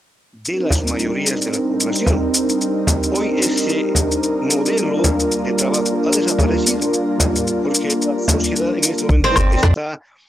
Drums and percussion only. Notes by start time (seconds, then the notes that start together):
0.45 shaker
0.70 frame drum, shaker
0.87 shaker
0.99 shaker
1.26 shaker
1.42 shaker
1.53 shaker
1.80 shaker
1.96 shaker
2.06 frame drum, shaker
2.34 shaker
2.49 shaker
2.61 shaker
2.87 frame drum, shaker
3.03 shaker
3.15 shaker
3.42 shaker
3.57 shaker
3.69 shaker
3.95 frame drum, shaker
4.11 shaker
4.23 shaker
4.50 shaker
4.66 shaker
4.77 shaker
5.04 frame drum, shaker
5.20 shaker
5.32 shaker
5.58 shaker
5.74 shaker
5.86 shaker
6.13 shaker
6.28 shaker
6.38 frame drum, shaker
6.66 shaker
6.82 shaker
6.93 shaker
7.20 frame drum, shaker
7.36 shaker
7.47 shaker
7.74 shaker
7.90 shaker
8.02 shaker
8.28 frame drum, shaker
8.44 shaker
8.56 shaker
8.83 shaker
8.98 shaker
9.09 kick, shaker
9.36 frame drum, low woodblock, shaker
9.52 shaker
9.63 kick, cross-stick, shaker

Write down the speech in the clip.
de las mayorías de la población. Hoy ese modelo de trabajo ha desaparecido porque la sociedad en este momento está